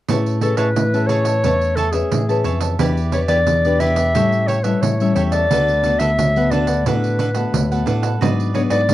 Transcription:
0.08 A2 A3 C#4 G#4 B4 C#5 E5 A5, pandeiro
0.26 pandeiro
0.41 C#4 G#4 A4 B4 C#5 E5 A5, pandeiro
0.57 A2 G#4 B4 C#5 E5 A5, pandeiro
0.76 A2 E3, pandeiro
0.93 C#4 G#4 B4 C#5 E5 A5, pandeiro
1.07 G#4 C#5 E5 A5, pandeiro
1.25 C#5 E5 A5, pandeiro
1.43 E2 A3 C#4 B4 C#5 E5 A5, pandeiro
1.61 pandeiro
1.76 G#4 A4 C#5 E5 A5, pandeiro
1.92 C#4 G#4 B4 C#5 E5, pandeiro
2.11 A2 E3, pandeiro
2.29 C#4 G#4 B4 C#5 E5 A5, pandeiro
2.44 F2 G#4 C#5 E5 A5, pandeiro
2.60 C#5 E5 A5, pandeiro
2.79 E2 E3 D4 E4 G4 B4 D5, pandeiro
2.97 pandeiro
3.12 D4 E4 G4 B4 C#5 D5, pandeiro
3.28 E2 E4 G4 B4 D5, pandeiro
3.47 E2 B2, pandeiro
3.65 D4 G4 B4 D5, pandeiro
3.80 E4 G4 B4 D5 E5, pandeiro
3.96 G4 B4 D5, pandeiro
4.15 A2 G3 C#4 E4 G4 A4 C#5 E5, pandeiro
4.32 pandeiro
4.47 G4 A4 C#5 E5, pandeiro
4.64 G3 C#4 E4 A4 B4 C#5 E5, pandeiro
4.82 A2 E3 C#5, pandeiro
5.00 G3 C#4 E4 A4 C#5 E5, pandeiro
5.15 E2 G4 A4 C#5 E5, pandeiro
5.32 A4 C#5 D5 E5, pandeiro
5.51 D2 D3 A3 B3 D4 F#4 A4 B4 F#5, pandeiro
5.68 pandeiro
5.84 A3 B3 D4 F#4 A4 B4 F#5, pandeiro
5.99 D2 D4 A4 B4 E5 F#5, pandeiro
6.18 D2 A2, pandeiro
6.36 A3 B3 F#4 A4 B4 F#5, pandeiro
6.51 D4 A4 B4 D5 F#5, pandeiro
6.67 A4 B4 F#5, pandeiro
6.86 A2 D3 A3 B3 D4 F#4 A4 B4 F#5, pandeiro
7.04 pandeiro
7.19 D4 A4 B4 F#5, pandeiro
7.35 A3 B3 F#4 A4 B4 F#5, pandeiro
7.53 D2 A2, pandeiro
7.71 A3 B3 F#4 A4 B4 F#5, pandeiro
7.86 A2 D4 A4 B4 F#5, pandeiro
8.02 A4 B4 F#5, pandeiro
8.21 G#2 F#3 B3 D4 F#4 G#4 B4 D5, pandeiro
8.40 pandeiro
8.54 F#3 B3 D4 F#4 G#4 B4 C#5 D5, pandeiro
8.70 G#2 F#4 G#4 B4 D5, pandeiro
8.88 G#2, pandeiro

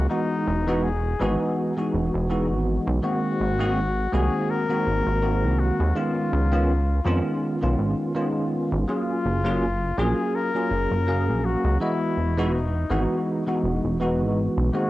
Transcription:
0.09 E3 G#3 B3 D#4 F#4
0.48 E1
0.67 E3 G#3 B3 D#4 F#4
0.83 G#4
1.20 G#1 E3 G#3 B3 D#4 F#4
1.77 E3 G#3 B3 D#4 F#4
1.94 E1
2.14 E1
2.29 E3 G#3 B3 D#4 F#4
2.50 G#1
2.87 B1
3.02 D#3 G#3 A#3 C4 F#4
3.40 G#1
3.59 D#3 G#3 A#3 C4 F#4
4.12 C2 D#3 G#3 A#3 C4 F#4 G#4
4.50 A#4
4.69 D#3 G#3 A#3 C4 F#4
4.87 G#1
5.07 G#1
5.22 D#3 G#3 A#3 C4 F#4
5.43 C2
5.59 F#4
5.80 D#2
5.95 D#3 G#3 B3 C#4 F4
6.33 C#2
6.51 D#3 G#3 B3 C#4 F4
7.05 F2 D#3 G#3 B3 C#4 F4
7.61 B1 D#3 G#3 B3 C#4 F4
7.79 G#1
8.15 D#3 G#3 B3 C#4 F4
8.72 G#1
8.88 F#3 A#3 C#4 F4 G#4
9.25 F#1
9.44 F#3 A#3 C#4 F4 G#4
9.98 A#1 F#3 A#3 C#4 F4 G#4
10.35 A#4
10.54 F#3 A#3 C#4 F4 G#4
10.71 F#1
10.91 F#1
11.07 F#3 A#3 C#4 G#4 F5
11.28 A#1
11.45 F#4
11.64 C#2
11.80 E3 G#3 B3 E4 F#4 D#5
12.17 E1
12.37 E3 G#3 B3 D#4 F#4
12.54 D#4
12.90 G#1 E3 G#3 B3 D#4 F#4
13.47 E3 G#3 B3 D#4 F#4
13.64 E1
13.84 E1
14.00 E3 G#3 B3 D#4 F#4
14.20 G#1
14.57 B1
14.73 D#3 G#3 A#3 C4 F#4

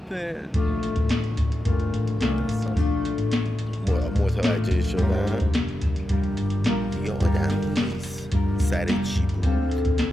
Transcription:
0.54 A#1 A3 D4 F4, kick, closed hi-hat
0.83 closed hi-hat
0.96 A1, kick, closed hi-hat
1.09 snare, closed hi-hat
1.24 closed hi-hat
1.37 kick, closed hi-hat
1.52 closed hi-hat
1.65 G1 A#2 A3 D4 F4, kick, closed hi-hat
1.80 closed hi-hat
1.93 A1, closed hi-hat
2.07 closed hi-hat
2.20 C2 A#2 A3 D4 F4, snare, closed hi-hat
2.48 A1, closed hi-hat
2.62 closed hi-hat
2.76 A#1 A3 D4 F4, kick, closed hi-hat
3.05 closed hi-hat
3.18 A1, closed hi-hat
3.32 snare, closed hi-hat
3.46 closed hi-hat
3.59 closed hi-hat
3.73 closed hi-hat
3.86 A#1 A#2 A3 D4 F4, kick, closed hi-hat
4.02 closed hi-hat
4.15 A1, kick, closed hi-hat
4.29 closed hi-hat
4.42 A1 A#2 A3 D4 F4, snare, closed hi-hat
4.71 A#1, kick, closed hi-hat
4.84 closed hi-hat
4.97 G1 G3 D4 F4, kick, closed hi-hat
5.02 A#4
5.27 closed hi-hat
5.40 F1, kick, closed hi-hat
5.54 snare, closed hi-hat
5.68 closed hi-hat
5.81 kick, closed hi-hat
5.96 closed hi-hat
6.09 F1 G3 D4 F4 A#4, kick, closed hi-hat
6.23 closed hi-hat
6.37 G1, closed hi-hat
6.50 closed hi-hat
6.64 A#1 G3 D4 F4, snare, closed hi-hat
6.68 A#4
6.92 F1, closed hi-hat
7.06 closed hi-hat
7.20 G1 G3 D4 F4, kick, closed hi-hat
7.25 A#4
7.35 closed hi-hat
7.50 snare, closed hi-hat
7.62 F1, closed hi-hat
7.76 snare, closed hi-hat
7.90 closed hi-hat
8.03 closed hi-hat
8.18 closed hi-hat
8.31 G1 G3 D4 F4 A#4, kick, closed hi-hat
8.60 F1, kick, closed hi-hat
8.73 closed hi-hat
8.87 F1 G3 D4 F4 A#4, snare, closed hi-hat
9.15 G1, kick, closed hi-hat
9.29 closed hi-hat
9.42 D2 D3 C4 F4, kick, closed hi-hat
9.46 A4
9.71 closed hi-hat
9.85 C2, kick, closed hi-hat
9.98 snare, closed hi-hat

